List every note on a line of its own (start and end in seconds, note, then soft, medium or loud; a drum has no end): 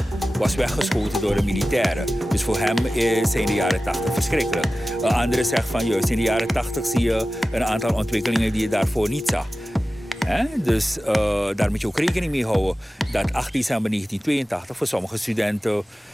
0.00 0.17 D2 loud
0.00 9.75 F4 medium
0.00 9.75 A#4 medium
0.00 9.75 G5 medium
0.11 0.17 G3 medium
0.11 cabasa soft
0.21 0.31 C2 medium
0.21 0.26 G4 medium
0.21 open hi-hat medium
0.21 tambourine medium
0.21 cabasa medium
0.34 low conga medium
0.34 cabasa soft
0.45 0.63 G1 loud
0.45 0.50 G3 medium
0.45 kick loud
0.45 tambourine medium
0.45 low bongo soft
0.45 cabasa soft
0.58 snare soft
0.58 low conga medium
0.58 cabasa soft
0.68 0.78 G1 medium
0.68 open hi-hat medium
0.68 tambourine medium
0.68 cabasa medium
0.81 0.87 G3 medium
0.81 finger snap medium
0.81 cabasa soft
0.91 finger snap medium
0.91 kick loud
0.91 snare loud
0.91 tambourine medium
0.91 low conga medium
0.91 cabasa medium
1.05 low bongo soft
1.05 cabasa soft
1.14 1.19 G4 loud
1.14 open hi-hat medium
1.14 tambourine medium
1.14 cabasa medium
1.28 1.57 D1 medium
1.28 cabasa soft
1.38 kick loud
1.38 tambourine medium
1.38 cabasa medium
1.51 1.55 G3 medium
1.51 cabasa soft
1.61 1.71 G1 medium
1.61 open hi-hat medium
1.61 tambourine medium
1.61 low bongo soft
1.61 low conga medium
1.61 cabasa medium
1.74 cabasa soft
1.84 finger snap loud
1.84 kick loud
1.84 snare loud
1.84 tambourine medium
1.84 cabasa medium
1.97 2.03 G3 medium
1.97 cabasa soft
2.08 2.17 F1 medium
2.08 2.12 G4 medium
2.08 open hi-hat medium
2.08 tambourine medium
2.08 cabasa loud
2.21 low bongo soft
2.21 cabasa soft
2.31 kick loud
2.31 tambourine medium
2.31 cabasa medium
2.44 snare soft
2.44 cabasa soft
2.54 open hi-hat medium
2.54 tambourine medium
2.54 cabasa loud
2.67 finger snap medium
2.67 snare soft
2.67 cabasa soft
2.78 finger snap medium
2.78 kick loud
2.78 snare loud
2.78 tambourine medium
2.78 low bongo soft
2.78 cabasa medium
2.91 snare soft
2.91 cabasa soft
3.01 open hi-hat medium
3.01 tambourine medium
3.01 cabasa medium
3.15 cabasa soft
3.24 kick loud
3.24 tambourine medium
3.24 cabasa medium
3.37 snare medium
3.37 low bongo soft
3.37 cabasa soft
3.47 snare soft
3.47 open hi-hat loud
3.47 tambourine medium
3.47 low conga medium
3.47 cabasa loud
3.60 snare soft
3.60 cabasa soft
3.71 finger snap medium
3.71 kick loud
3.71 snare loud
3.71 tambourine medium
3.71 cabasa medium
3.84 cabasa soft
3.94 open hi-hat medium
3.94 tambourine medium
3.94 low bongo soft
3.94 cabasa medium
4.07 low conga medium
4.07 cabasa soft
4.17 kick loud
4.17 tambourine medium
4.17 cabasa medium
4.30 snare soft
4.30 low conga medium
4.30 cabasa soft
4.40 open hi-hat medium
4.40 tambourine medium
4.40 cabasa loud
4.53 finger snap medium
4.53 low bongo soft
4.53 cabasa soft
4.64 finger snap medium
4.64 kick loud
4.64 snare loud
4.64 tambourine medium
4.64 low conga medium
4.64 cabasa medium
4.76 cabasa soft
4.87 open hi-hat loud
4.87 tambourine medium
4.87 cabasa medium
4.99 cabasa soft
5.10 kick loud
5.10 tambourine medium
5.10 low bongo soft
5.10 cabasa medium
5.23 cabasa soft
5.33 open hi-hat medium
5.33 tambourine medium
5.33 low conga medium
5.33 cabasa loud
5.46 cabasa soft
5.56 finger snap medium
5.56 kick loud
5.56 snare loud
5.56 tambourine medium
5.56 cabasa medium
5.70 low bongo soft
5.70 cabasa soft
5.79 open hi-hat medium
5.79 tambourine medium
5.79 cabasa medium
5.92 cabasa soft
6.03 kick loud
6.03 cabasa soft
6.16 cabasa soft
6.26 cabasa medium
6.39 finger snap medium
6.39 cabasa soft
6.49 finger snap medium
6.49 kick loud
6.49 cabasa medium
6.62 cabasa soft
6.74 cabasa medium
6.86 cabasa soft
6.96 kick loud
6.96 cabasa medium
7.10 cabasa soft
7.20 cabasa medium
7.32 cabasa soft
7.42 finger snap medium
7.42 kick loud
7.42 cabasa soft
7.56 cabasa soft
7.67 cabasa medium
7.79 cabasa soft
7.89 kick loud
7.89 cabasa medium
8.03 cabasa soft
8.13 cabasa loud
8.25 finger snap medium
8.25 cabasa soft
8.36 finger snap medium
8.36 kick loud
8.36 cabasa soft
8.48 cabasa soft
8.59 cabasa medium
8.72 cabasa soft
8.82 kick loud
8.82 cabasa soft
8.95 cabasa soft
9.05 cabasa medium
9.19 cabasa soft
9.28 finger snap medium
9.28 kick loud
9.28 cabasa soft
9.41 cabasa soft
9.52 cabasa medium
9.66 cabasa soft
9.75 kick loud
10.12 finger snap medium
10.22 finger snap medium
10.22 kick loud
10.68 kick loud
11.15 finger snap medium
11.15 kick loud
11.61 kick loud
11.98 finger snap medium
12.08 finger snap medium
12.08 kick loud
12.54 kick loud
13.01 finger snap medium
13.01 kick loud
13.24 kick loud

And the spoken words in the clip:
was weggeschoten door de militairen. Dus voor hem zijn de jaren 80 verschrikkelijk. Een andere zegt van juist in de jaren 80 zie je een aantal ontwikkelingen die je daarvoor niet zag. Dus uh, daar moet je ook rekening mee houden dat 8 december 1982 voor sommige studenten